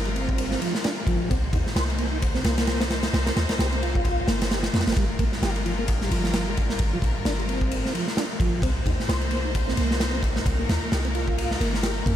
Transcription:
Already playing: G1 G3 F4 A#4
0.05 G3, ride
0.15 C4, ride
0.29 kick
0.38 ride
0.51 snare
0.61 F3, ride
0.75 snare
0.84 D4, snare, ride
1.07 G1 F3, kick, ride
1.30 C2 A#3 C4 D#4 C5, kick, ride
1.53 D#2 D#4, kick, ride
1.67 snare
1.76 C2 C5, snare, ride
1.90 ride
1.98 A#3, ride
2.12 D#4
2.22 kick, ride
2.35 C4, snare
2.44 C2 A#3, snare, ride
2.58 snare, ride
2.67 snare, ride
2.80 C4, snare, ride
2.90 snare, ride
3.03 snare, ride
3.13 C2, snare, ride
3.26 A#3, snare, ride
3.36 D#2, snare, ride
3.49 snare, ride
3.59 C2 G4, snare, ride
3.72 C4, ride
3.82 F4, ride
3.95 kick
4.05 kick, ride
4.28 G1 A#3, snare, ride
4.41 snare, ride
4.51 G4, snare, ride
4.63 snare, ride
4.73 F2 A#3, snare, ride
4.80 snare, ride
4.87 G1, snare, ride
4.92 snare, ride
4.97 G1 G3 F4 A#4, kick, ride
5.19 A#1 A#3, kick, ride
5.33 snare
5.42 G1 G4, snare, ride
5.56 ride
5.66 F3, ride
5.79 A#3
5.88 kick, ride
6.01 G3, snare
6.11 G1 F3, ride
6.24 snare
6.33 snare, ride
6.47 G3
6.57 kick, ride
6.70 snare
6.79 G1, kick, ride
6.93 F3
7.02 A#1, kick, ride
7.16 G1
7.25 G1 D4, snare, ride
7.39 G3, ride
7.49 C4, ride
7.61 kick
7.71 ride
7.85 snare
7.94 F3, ride
8.08 snare
8.17 D4, snare, ride
8.40 G1 F3, kick, ride
8.62 C2 A#3 C4 D#4 C5, kick, ride
8.86 D#2 D#4, kick, ride
9.00 snare
9.09 C2 C5, snare, ride
9.21 ride
9.31 A#3, ride
9.45 D#4
9.55 kick, ride
9.67 C4, snare
9.77 C2 A#3, ride
9.91 snare
10.00 snare, ride
10.13 C4
10.23 kick, ride
10.36 snare
10.46 C2 A#4, kick, ride
10.59 A#3
10.69 D#2, snare, ride
10.82 C2
10.92 C2 G4, snare, ride
11.05 C4, ride
11.15 F4, ride
11.28 kick
11.38 ride
11.51 snare
11.60 G1 A#3, ride
11.74 snare
11.83 G4, snare, ride
12.06 F2 A#3, kick, ride

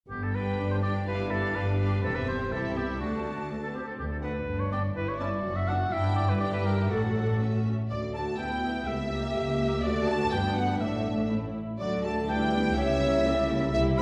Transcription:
0.09 G1 G2 B3 G4
0.23 A4
0.34 D4 G4 B4 G5
0.59 G1 G2 D4
0.71 C5
0.82 D4 G4 D5 G5
1.07 G1 G2 D4 E4 G4 B4 F5
1.31 D4 G4 A4 F5
1.55 G1 G2 D4 B4
1.80 D4 G4 F5
2.03 E1 E2 C4 G4 A4 E5
2.15 B4
2.28 C5
2.52 C2 C4 E4 G4 A4 E5
2.77 B3 G4
3.00 D2 A3 D4 F#4 A5
3.51 A3
3.63 B3 A4
3.75 C4 G4
3.87 A4
3.99 D2 G4
4.12 A4
4.23 A3 D4 B4 F#5
4.48 G1 G2 D4
4.60 C#5
4.72 B3 D4 D5 G5
4.95 G1 G2 E4 B4
5.08 C#5
5.19 C#4 E4 D5 A5
5.44 F#1 F#2 F#4
5.56 E5
5.68 D4 F#5 A5
5.91 G1 G2 D4 E4 E5 G5
6.16 D5
6.29 B4
6.40 D4 E4 G4 D5 G5
6.53 B4
6.66 A#4
6.91 A1 A2 D4 F#4 A4 F#5
7.40 C#4 A4 E5
7.90 D2 A3 F#4 D5
8.14 A3 F#4 A5
8.38 D2 B3 E4 G4 G5
8.63 B3 E4
8.86 C#2 A#3 G4 A4 E5
9.12 A#3 G4
9.35 C#2 G4
9.60 A#3 G4
9.83 D2 A3 F#4 D5
10.07 A5
10.31 G1 G2 B3 D4 B4 G5
10.55 F#5
10.80 A1 A2 A3 D4 A4 E5
11.30 A3 C#4 E4
11.79 D2 D3 F#3 A3 F#4 D5
12.04 A3 A4 A5
12.28 G3 D4 E4 B4 G5
12.52 B3 D4
12.77 C#2 C#3 G3 G4 C#5 E5
13.01 A#3 E4
13.25 G3 G4 A4
13.49 A#3 E4
13.73 C2 C3 G3 E4 G4 E5
13.98 B5

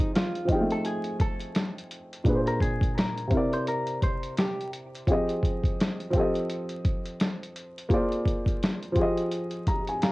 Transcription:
Already playing: F3 C4 D#4 G4 G#4 C5
0.00 closed hi-hat
0.15 F4, snare, closed hi-hat
0.35 closed hi-hat
0.45 F3 C4, kick, closed hi-hat
0.50 D#4 G5
0.55 G#4
0.61 A3
0.70 A4, closed hi-hat
0.85 G#4, closed hi-hat
1.04 closed hi-hat
1.20 A4, kick, closed hi-hat
1.40 closed hi-hat
1.55 snare, closed hi-hat
1.78 closed hi-hat
1.91 closed hi-hat
2.13 closed hi-hat
2.24 A#2 A#3 D4 G#4, kick, closed hi-hat
2.29 B4
2.35 C5
2.47 A#4, closed hi-hat
2.60 G#4, kick, closed hi-hat
2.81 kick, closed hi-hat
2.98 A#4, snare, closed hi-hat
3.18 closed hi-hat
3.27 C3 C4, kick, closed hi-hat
3.32 E4 A#4
3.37 D5
3.53 C5, closed hi-hat
3.67 A#4, closed hi-hat
3.87 closed hi-hat
4.02 C5, kick, closed hi-hat
4.23 closed hi-hat
4.37 G4, snare, closed hi-hat
4.61 closed hi-hat
4.73 closed hi-hat
4.95 closed hi-hat
5.07 F3 C4 G4 G#4, kick, closed hi-hat
5.12 D#5
5.29 closed hi-hat
5.43 kick, closed hi-hat
5.64 kick, closed hi-hat
5.80 snare, closed hi-hat
6.00 closed hi-hat
6.10 F3 C4, kick, closed hi-hat
6.15 G4 A4
6.20 D#5
6.35 closed hi-hat
6.50 closed hi-hat
6.69 closed hi-hat
6.85 kick, closed hi-hat
7.06 closed hi-hat
7.20 snare, closed hi-hat
7.43 closed hi-hat
7.56 closed hi-hat
7.78 closed hi-hat
7.89 A#3 F4 G#4 C5, kick, closed hi-hat
7.94 D5
8.12 closed hi-hat
8.25 kick, closed hi-hat
8.46 kick, closed hi-hat
8.63 snare, closed hi-hat
8.83 closed hi-hat
8.92 F3 F4, kick, closed hi-hat
8.97 G4 G#4
9.02 D#5
9.17 closed hi-hat
9.31 closed hi-hat
9.51 closed hi-hat
9.67 A#5, kick, closed hi-hat
9.87 G#5, closed hi-hat
10.02 F5 A#5, snare, closed hi-hat

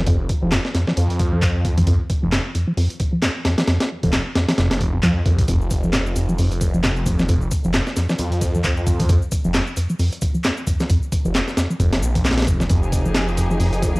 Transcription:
Already playing: F1
0.06 F2, kick, closed hi-hat
0.29 kick, closed hi-hat
0.42 F1 F3
0.52 D#2, snare, clap, closed hi-hat
0.65 snare
0.74 F2, snare, closed hi-hat
0.87 F3, snare
0.97 F2, closed hi-hat
1.10 closed hi-hat
1.19 kick, closed hi-hat
1.33 F3
1.42 D#2, kick, clap, closed hi-hat
1.65 F2, kick, closed hi-hat
1.78 F3, kick, closed hi-hat
1.87 F2, kick, closed hi-hat
2.10 kick, closed hi-hat
2.23 F1 F3
2.32 D#2, snare, clap, closed hi-hat
2.55 F2, closed hi-hat
2.67 F3
2.77 F2, open hi-hat
2.90 closed hi-hat
3.00 kick, closed hi-hat
3.13 F3
3.22 D#2, snare, clap, closed hi-hat
3.45 F2, snare, closed hi-hat
3.58 F3, snare, closed hi-hat
3.67 F2, snare, closed hi-hat
3.80 snare, closed hi-hat
4.03 F1 F3, kick, closed hi-hat
4.13 D#2, snare, clap, closed hi-hat
4.35 F2, snare, closed hi-hat
4.48 F3, snare, closed hi-hat
4.58 F1 F2, snare, closed hi-hat
4.71 snare, closed hi-hat
4.81 kick, closed hi-hat
4.94 F2
5.03 F2 F3, kick, clap, closed hi-hat
5.26 C2 F2, kick, closed hi-hat
5.39 C3, kick, closed hi-hat
5.48 F1 F2, kick, closed hi-hat, shaker
5.61 shaker
5.70 kick, closed hi-hat, shaker
5.83 F3, shaker
5.93 D#2, snare, clap, closed hi-hat, shaker
6.06 shaker
6.16 F2, closed hi-hat, shaker
6.29 F3, shaker
6.38 F2, open hi-hat, shaker
6.52 closed hi-hat, shaker
6.61 kick, closed hi-hat, shaker
6.74 F3, shaker
6.84 D#2, snare, clap, closed hi-hat, shaker
6.97 shaker
7.06 F2, kick, closed hi-hat, shaker
7.19 F3, snare, shaker
7.29 F2, kick, closed hi-hat, shaker
7.41 shaker
7.51 kick, closed hi-hat, shaker
7.64 F1 F3, shaker
7.74 D#2, snare, clap, closed hi-hat, shaker
7.87 snare, shaker
7.96 F2, snare, closed hi-hat, shaker
8.09 F3, snare, shaker
8.19 F2, closed hi-hat, shaker
8.32 closed hi-hat, shaker
8.41 kick, closed hi-hat, shaker
8.55 F3, shaker
8.64 D#2, kick, clap, closed hi-hat, shaker
8.77 shaker
8.87 F2, kick, closed hi-hat, shaker
9.00 F3, kick, closed hi-hat, shaker
9.09 F2, kick, closed hi-hat, shaker
9.22 shaker
9.31 kick, closed hi-hat, shaker
9.45 F1 F3, shaker
9.54 D#2, snare, clap, closed hi-hat, shaker
9.67 shaker
9.77 F2, closed hi-hat, shaker
9.89 F3, shaker
9.99 F2, open hi-hat, shaker
10.12 closed hi-hat, shaker
10.21 kick, closed hi-hat, shaker
10.35 F3, shaker
10.44 D#2, snare, clap, closed hi-hat, shaker
10.57 shaker
10.67 F2, kick, closed hi-hat, shaker
10.80 F3, snare, shaker
10.90 F2, kick, closed hi-hat, shaker
11.03 shaker
11.12 kick, closed hi-hat, shaker
11.25 F1 F3, shaker
11.35 D#2, snare, clap, closed hi-hat, shaker
11.48 snare, shaker
11.57 F2, snare, closed hi-hat, shaker
11.70 F3, shaker
11.80 F1 F2, kick, closed hi-hat, shaker
11.93 snare, closed hi-hat, shaker
12.02 A#1, shaker
12.15 F3, kick, closed hi-hat, shaker
12.25 D#2, snare, clap, closed hi-hat, shaker
12.31 snare, closed hi-hat
12.38 snare, closed hi-hat, shaker
12.42 snare, closed hi-hat
12.47 F1 F2, kick, closed hi-hat, shaker
12.60 F3, snare, shaker
12.70 F1 F2 F3 D#4 G4 G#4, kick, closed hi-hat, shaker
12.83 shaker
12.92 kick, closed hi-hat, shaker
13.05 F3, shaker
13.15 D#2, snare, clap, closed hi-hat, shaker
13.28 shaker
13.37 F2, closed hi-hat, shaker
13.51 F3, shaker
13.60 F2, open hi-hat, shaker
13.73 closed hi-hat, shaker
13.82 kick, closed hi-hat, shaker
13.95 F3, shaker

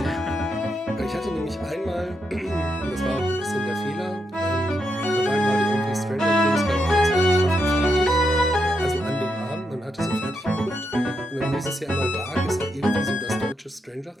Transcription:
0.05 E2 D4 E4 G#5
0.16 E2 D4
0.27 E2 D4
0.39 E2 D4
0.50 A2 C#4 E5
0.62 A2 C#4
0.87 A2 C#4 C#5
0.99 C#2 A3 F#4 B4
1.11 C#2 A3
1.23 C#2 A3
1.35 C#2 A3 A4
1.47 E2 A3 E4 C#5
1.60 E2 A3
1.85 E2 A3
1.96 E2 G#3
2.09 E2 G#3
2.21 E2 G#3
2.33 E2 G#3
2.45 E2 E4 E5 E6
2.81 D2 D4 D5 D6
2.93 C#2 C#4 C#5 C#6
3.16 F#2 F#4 F#5 F#6
3.40 G#2 G#4 G#5 G#6
4.33 F#2 E4 E5 E6
4.68 D4 D5 D6
4.79 A2 C#4 C#5 C#6
5.03 F#4 F#5 F#6
5.25 G#2 G#4 G#5 G#6
5.72 A2
6.18 G#2 E4 E5 E6
6.54 D4 D5 D6
6.66 E2 C#4 C#5 C#6
6.89 G#4 G#5 G#6
7.12 F#2 F#4 F#5 F#6
7.48 E4 E5 E6
7.59 D2 D4 D5 D6
7.83 F#4 F#5 F#6
8.06 D#2 B4 B5 B6
8.54 E2 G#4 G#5 G#6
8.78 F#4 F#5 F#6
9.02 A2 E4 E5 E6
9.98 A2 E3 E4 E6
10.10 A2 A3 A4
10.22 A2 C#4 C#5
10.35 D6
10.44 A2 E3 E4 C#6
10.57 A2 A3 A4
10.70 A2 C#4 C#5 F#6
10.92 B2 B3 G#4 G#6
11.05 B2 D4 B4
11.17 B2 E4 D5
11.40 C#3 C#4 E4 E6
11.52 C#3 E4 A4
11.64 C#3 A4 C#5 F#6
11.88 F#2 C#4 F#4 E6
11.99 F#2 F#4 A4
12.12 F#2 A4 C#5
12.25 D6
12.35 F#2 C#4 F#4 C#6
12.47 F#2 F#4 A4
12.59 F#2 A4 C#5 F#6
12.82 G#2 B3 G#4 G#6
12.94 G#2 C#4 B4
13.06 G#2 F4 C#5
13.29 A2 A3 F#4
13.41 A2 C#4 A4

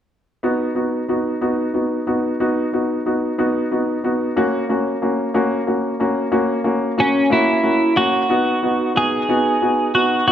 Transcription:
0.43 B3 D#4 F#4
0.75 B3 D#4 F#4
1.08 B3 D#4 F#4
1.41 B3 D#4 F#4
1.74 B3 D#4 F#4
2.07 B3 D#4 F#4
2.40 B3 D#4 F#4
2.73 B3 D#4 F#4
3.06 B3 D#4 F#4
3.38 B3 D#4 F#4
3.71 B3 D#4 F#4
4.04 B3 D#4 F#4
4.36 A#3 C#4 F#4
4.69 A#3 C#4 F#4
5.02 A#3 C#4 F#4
5.34 A#3 C#4 F#4
5.67 A#3 C#4 F#4
6.00 A#3 C#4 F#4
6.32 A#3 C#4 F#4
6.64 A#3 C#4 F#4
6.98 A#3 C#4 F#4
7.30 A#3 C#4 E4 F#4
7.63 A#3 C#4 F#4
7.96 A#3 C#4 F#4
8.30 B3 D#4 F#4
8.63 B3 D#4 F#4
8.95 B3 D#4 F#4 G#4
9.29 B3 D#4 F#4
9.62 B3 D#4 F#4
9.95 B3 D#4 F#4
10.27 B3 D#4 F#4

